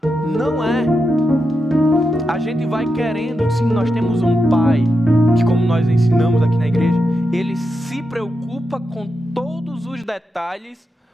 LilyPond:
<<
  \new Staff \with { instrumentName = "Grand piano" } { \time 4/4 \key bes \minor \tempo 4 = 143 bes'8. a'16 bes'8 ges'8 f'8 ees'8 des'4 | ees'8 f'8 ges'4. ees'8 bes'8 r8 | bes'8. a'16 bes'8 ges'8 f'8 ees'8 des'4 | ees'8 f'8 ges'4. f'8 bes'8 r8 |
bes'2. r4 | r1 | }
  \new Staff \with { instrumentName = "Synth keys" } { \clef bass \time 4/4 \key bes \minor ees8 ees'8 ees''8 bes8 ees8 ees'8 ees4 | ees8 ees'8 ees''8 bes8 ees8 ees'8 ees4 | bes,8 bes8 des'8 f8 bes,8 bes8 bes,4 | bes,8 bes8 des'8 des8 bes,8 bes8 bes,4 |
<des f bes des'>1~ | <des f bes des'>1 | }
  \new DrumStaff \with { instrumentName = "Drums" } \drummode { \time 4/4 hh8. hh16 hh8 hh8 r8. hh16 r8 hh8 | hh8. hh16 hh8 hh8 r8. hh16 hh8 hh16 hh16 | hh8. hh16 hh8 hh8 r8. hh16 r8 hh8 | r4 r4 r4 r4 |
r4 r4 r4 r4 | r4 r4 r4 r4 | }
>>